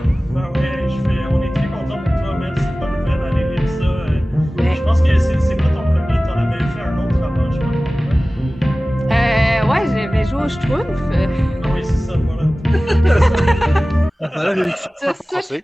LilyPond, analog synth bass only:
\new Staff \with { instrumentName = "Analog synth bass" } { \clef bass \time 4/4 \key c \mixolydian \tempo 4 = 119 c,16 r16 c16 r16 c,16 r16 c,16 c,16 c,16 r16 c,16 r16 c,16 r16 c,16 r16 | f,,16 r16 f,16 r16 f,,16 r16 f,,16 f,,16 f,,16 r16 f,,16 r16 f,,16 r16 f,,16 r16 | ees,16 r16 ees16 r16 ees,16 r16 ees,16 ees,16 ees,16 r16 ees,16 r16 ees,16 r16 ees,16 r16 | bes,,16 r16 bes,16 r16 bes,,16 r16 bes,,16 bes,,16 bes,,16 r16 bes,,16 r16 bes,,16 r16 bes,,16 r16 |
c,16 r16 c16 r16 c,16 r16 c,16 c,16 c,16 r16 c,16 r16 c,16 r16 c,16 r16 | f,,16 r16 f,16 r16 f,,16 r16 f,,16 f,,16 f,,16 r16 f,,16 r16 f,,16 r16 f,,16 r16 | ees,16 r16 ees16 r16 ees,16 r16 ees,16 ees,16 ees,16 r16 ees,16 r16 ees,16 r16 ees,16 r16 | }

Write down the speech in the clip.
ouais, je fais... on est très content pour toi, Mel. C'est une bonne nouvelle. Allez lire ça. euh, Ouais. Je pense que c'est c'est pas ton premier. Tu en avais fait un autre avant, je me trompe pas. Euh, ouais, j'avais joué au Schtroumpf. euh, Ah oui, c'est ça, voilà. Français.